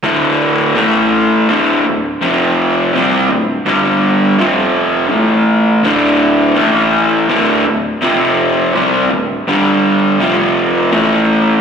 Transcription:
X:1
M:4/4
L:1/8
Q:1/4=83
K:Dm
V:1 name="Overdriven electric guitar" clef=bass
[D,,A,,D,]2 [A,,E,A,]2 [D,,A,,D,] [D,,A,,] [F,,C,F,]2 | [C,G,C] [D,,A,,] [G,,D,G,]2 [F,,C,F,]2 [A,,E,A,]2 | [D,,A,,D,]2 [A,,E,A,]2 [D,,A,,D,] [D,,A,,] [F,,C,F,]2 | [C,G,C] [D,,A,,] [G,,D,G,]2 [F,,C,F,]2 [A,,E,A,]2 |]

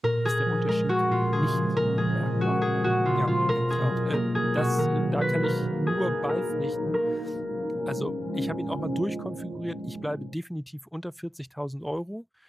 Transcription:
X:1
M:4/4
L:1/8
Q:1/4=139
K:Bbphr
V:1 name="Harp"
B A2 B G F A z | B A2 G A G F F | ^A _A2 ^A _A ^F ^A z | =B ^A2 _A2 ^A3 |
B6 z2 | z8 |]
V:2 name="Ambient pad" clef=bass
[B,,F,A,D]8- | [B,,F,A,D]8 | [=B,,^F,^A,^D]8- | [=B,,^F,^A,^D]8 |
[B,,F,A,D]8- | [B,,F,A,D]8 |]
V:3 name="Tine electric piano" clef=bass
B,,2 F, A,2 B,, D, F, | B,,2 F, A,2 B,, D, F, | =B,,2 ^F, ^A,2 B,, ^D, F,- | ^F,4 z4 |
z8 | z8 |]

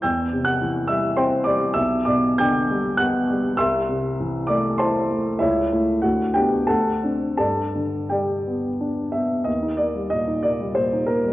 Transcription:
X:1
M:3/4
L:1/16
Q:1/4=96
K:G
V:1 name="Grand piano"
[ge'g']3 [ff']3 [ee']2 [cgc']2 [dd']2 | [ee']2 [dd']2 [gd'g']4 [ff']4 | [ec'e']6 [dd']2 [cac']2 z2 | [E^ce]4 [Ff]2 [Gg]2 [Afa]4 |
[Ada]4 [Gdg]6 e2 | [K:Eb] e2 d2 e2 d2 c2 B2 |]
V:2 name="Grand piano" clef=bass
E,,2 C,2 E,2 G,2 C2 G,2 | B,,,2 B,,2 D,2 G,2 B,2 G,2 | C,,2 C,2 E,2 A,2 E2 A,2 | ^C,,2 [A,E]2 D,,2 [B,D]2 D,,2 [=CD]2 |
G,,2 D,2 G,2 B,2 D2 B,2 | [K:Eb] E,, E B, G, B,, E B, G, B,, E B, G, |]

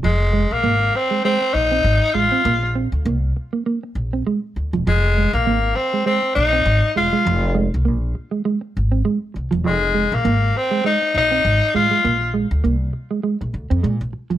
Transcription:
X:1
M:4/4
L:1/16
Q:"Swing 16ths" 1/4=100
K:Fdor
V:1 name="Tenor saxophone"
A,3 B,3 C2 C2 E4 F2- | F2 z12 z2 | A,3 B,3 C2 C2 E4 F2- | F2 z12 z2 |
A,3 B,3 C2 E2 E4 F2- | F2 z12 z2 |]
V:2 name="Clean electric guitar" clef=bass
F, z A, z B, z2 A, A, z2 C z2 A, C | B, z C z B, z2 B, B, z2 C A, z2 F, | F, z A, z B, z2 A, A, z2 C z2 A, A, | F, z A, z B, z2 A, A, z2 C A, z2 F, |
F, z A, z B, z2 A, A, z2 C z2 A, A, | B, z A, z B, z2 A, A, z2 C A, z2 F, |]
V:3 name="Upright bass" clef=bass
F,,,3 B,,, A,,,2 z4 B,,,2 A,,, z =A,,, z | B,,,3 D,, C,,2 z4 B,,,2 z2 D,, =E,,, | F,,,3 B,,, A,,,2 z4 B,,,2 A,,, z =E,,, z | F,,,3 C,, B,,,2 z4 A,,,2 z2 C,, =E,,, |
F,,,3 B,,, A,,,2 z4 B,,,2 A,,, z =A,,, z | B,,,3 D,, C,,2 z3 B,,, D,, F,, B,, B,,, z =E,,, |]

